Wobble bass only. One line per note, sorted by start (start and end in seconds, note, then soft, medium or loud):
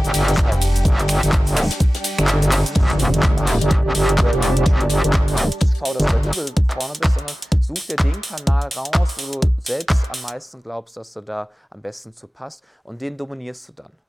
0.04 0.12 G1 loud
0.14 0.49 G1 medium
0.85 1.21 G1 loud
1.23 1.68 G1 loud
2.18 2.64 G1 loud
2.76 2.98 G1 loud
2.99 3.11 F1 medium
3.14 3.59 G1 loud
3.61 3.83 G1 loud
3.85 3.93 G1 medium
3.95 4.30 G1 medium
4.33 4.65 F1 loud
4.66 5.02 G1 loud
5.04 5.49 G1 medium
5.99 6.31 G1 loud